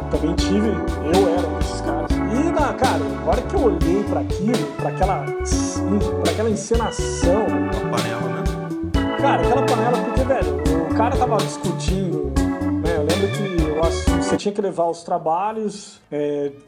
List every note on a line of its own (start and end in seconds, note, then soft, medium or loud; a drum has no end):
0.00 0.11 D2 medium
0.00 0.35 A3 medium
0.00 0.35 C#4 medium
0.00 0.35 E4 medium
0.00 0.35 F#4 medium
0.14 0.34 C#2 medium
0.14 0.29 D4 medium
0.14 kick medium
0.14 closed hi-hat medium
0.37 0.78 E2 medium
0.37 2.06 G3 medium
0.37 2.06 B3 medium
0.37 0.53 D4 medium
0.37 2.06 D4 medium
0.37 2.06 F#4 medium
0.37 kick loud
0.37 closed hi-hat medium
0.62 0.92 E4 medium
0.62 closed hi-hat medium
0.88 1.08 E2 medium
0.88 kick medium
0.88 closed hi-hat medium
1.12 1.22 E2 medium
1.12 1.41 D4 medium
1.12 snare loud
1.12 closed hi-hat medium
1.36 1.66 E2 medium
1.36 snare soft
1.36 closed hi-hat medium
1.61 kick loud
1.61 closed hi-hat medium
1.73 2.03 A1 medium
1.86 2.01 E4 medium
1.86 closed hi-hat medium
2.10 2.50 D2 medium
2.10 3.78 A3 medium
2.10 3.78 C#4 medium
2.10 2.25 C#4 medium
2.10 3.78 E4 medium
2.10 3.78 F#4 medium
2.10 kick loud
2.10 closed hi-hat medium
2.34 2.64 D4 medium
2.34 closed hi-hat medium
2.59 2.69 A1 medium
2.59 kick medium
2.59 closed hi-hat medium
2.82 3.02 F#2 medium
2.82 3.13 C#4 medium
2.82 snare loud
2.82 closed hi-hat medium
3.07 3.37 D2 medium
3.07 closed hi-hat medium
3.33 kick loud
3.33 closed hi-hat medium
3.45 3.54 D2 medium
3.57 3.77 C#2 medium
3.57 3.72 D4 medium
3.57 kick medium
3.57 closed hi-hat medium
3.81 3.91 D2 medium
3.81 4.14 F#3 soft
3.81 3.96 C#4 medium
3.81 4.14 C#4 soft
3.81 4.14 E4 medium
3.81 kick loud
3.81 crash medium
4.06 4.36 F#2 medium
4.06 4.21 D4 medium
4.06 closed hi-hat medium
4.30 4.60 A4 medium
4.30 kick medium
4.30 closed hi-hat medium
4.41 4.62 D3 medium
4.48 4.54 F#4 medium
4.54 4.79 E4 medium
4.54 snare loud
4.54 closed hi-hat medium
4.79 5.29 D3 medium
4.79 5.02 A4 medium
4.79 closed hi-hat medium
5.02 5.54 F#4 medium
5.02 kick loud
5.02 closed hi-hat medium
5.27 5.42 F#4 medium
5.27 closed hi-hat medium
5.40 5.50 C#2 medium
5.51 5.62 F#2 medium
5.51 6.22 F#3 soft
5.51 6.22 C#4 soft
5.51 5.67 C#4 medium
5.51 5.99 E4 medium
5.51 kick loud
5.51 closed hi-hat medium
5.75 6.06 F#2 medium
5.75 5.91 D4 medium
5.75 closed hi-hat medium
6.01 6.25 D4 medium
6.01 6.30 A4 medium
6.01 kick medium
6.01 closed hi-hat medium
6.12 6.51 F#2 medium
6.25 6.37 F#4 medium
6.25 snare loud
6.25 closed hi-hat medium
6.50 6.60 D3 medium
6.50 closed hi-hat medium
6.74 6.84 D2 medium
6.74 7.25 B4 medium
6.74 kick loud
6.74 closed hi-hat medium
6.99 7.19 D2 medium
6.99 7.14 F#4 medium
6.99 kick medium
6.99 closed hi-hat medium
7.22 7.33 E2 medium
7.22 8.45 G3 soft
7.22 7.37 C#4 medium
7.22 8.45 D4 soft
7.22 8.46 F#4 medium
7.22 7.98 A4 medium
7.22 kick loud
7.22 closed hi-hat medium
7.47 7.77 G2 medium
7.47 7.63 D4 medium
7.47 closed hi-hat medium
7.73 8.02 G4 medium
7.73 kick medium
7.73 closed hi-hat medium
7.83 8.04 E3 medium
7.95 8.66 G4 medium
7.95 snare loud
7.95 closed hi-hat medium
8.20 8.70 E3 medium
8.20 closed hi-hat medium
8.46 8.68 G3 soft
8.46 8.68 D4 soft
8.46 8.68 F#4 soft
8.46 kick loud
8.46 closed hi-hat medium
8.70 8.85 E4 medium
8.70 closed hi-hat medium
8.83 8.93 F2 medium
8.93 9.04 F#2 medium
8.93 10.15 A3 soft
8.93 9.09 C#4 medium
8.93 10.16 C#4 soft
8.93 10.17 E4 soft
8.93 9.45 B4 medium
8.93 kick loud
8.93 closed hi-hat medium
9.19 9.49 B2 medium
9.19 9.34 E4 medium
9.19 closed hi-hat medium
9.43 10.19 A4 loud
9.43 9.73 A4 medium
9.43 kick medium
9.43 closed hi-hat medium
9.55 9.92 B2 medium
9.68 snare loud
9.68 closed hi-hat medium
9.92 10.02 F#3 medium
9.92 snare soft
9.92 closed hi-hat medium
10.16 10.27 F#2 medium
10.16 10.39 A3 soft
10.16 10.39 C#4 soft
10.16 10.39 E4 soft
10.16 10.56 F#4 medium
10.16 kick loud
10.16 closed hi-hat medium
10.40 10.61 E2 medium
10.40 10.55 F#4 medium
10.40 kick medium
10.40 closed hi-hat medium
10.59 10.65 E4 medium
10.65 10.76 D2 medium
10.65 11.35 F#3 soft
10.65 10.80 C#4 medium
10.65 11.35 C#4 soft
10.65 11.84 D4 medium
10.65 11.36 E4 medium
10.65 kick loud
10.65 closed hi-hat medium
10.65 shaker soft
10.89 11.21 F#2 medium
10.89 11.04 D4 medium
10.89 closed hi-hat medium
11.14 11.44 A4 medium
11.14 kick medium
11.14 closed hi-hat medium
11.27 11.47 D3 medium
11.39 snare loud
11.39 closed hi-hat medium
11.39 shaker soft
11.64 12.14 D3 medium
11.64 snare soft
11.64 closed hi-hat medium
11.64 shaker medium
11.88 kick loud
11.88 closed hi-hat medium
12.11 12.26 F#4 medium
12.11 closed hi-hat medium
12.24 12.34 C#2 medium
12.36 12.47 F#2 medium
12.36 12.69 F#3 soft
12.36 12.51 C#4 medium
12.36 12.69 C#4 soft
12.36 12.70 E4 medium
12.36 kick loud
12.36 closed hi-hat medium
12.36 shaker medium
12.61 12.91 F#2 medium
12.61 12.76 D4 medium
12.61 closed hi-hat medium
12.85 13.14 A4 medium
12.85 kick medium
12.85 snare soft
12.85 closed hi-hat medium
12.97 13.34 F#2 medium
13.09 13.35 D5 loud
13.09 snare loud
13.09 closed hi-hat medium
13.09 shaker soft
13.34 13.44 D3 medium
13.34 13.47 C#5 medium
13.34 closed hi-hat medium
13.34 shaker medium
13.45 13.80 D5 loud
13.57 13.69 D2 medium
13.57 13.80 F#3 soft
13.57 13.80 C#4 soft
13.57 13.81 E4 medium
13.57 kick loud
13.57 closed hi-hat medium
13.83 14.03 D#2 medium
13.83 13.98 F#4 medium
13.83 14.08 C#5 medium
13.83 kick medium
13.83 snare soft
13.83 closed hi-hat medium
14.07 14.17 E2 loud
14.07 14.39 G3 soft
14.07 14.22 C#4 medium
14.07 14.39 D4 soft
14.07 14.39 F#4 medium
14.07 14.39 B4 medium
14.07 kick loud
14.07 closed hi-hat medium
14.07 shaker soft
14.31 14.39 G2 medium
14.31 14.39 D4 medium
14.31 closed hi-hat medium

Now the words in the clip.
Também tive, eu era um desses caras. E, na, cara, a hora que eu olhei para aquilo, para aquela, para aquela encenação. Aquela panela, né? Cara, aquela panela, porque, velho, o cara tava discutindo. Né? Eu lembro que o você tinha que levar os trabalhos é,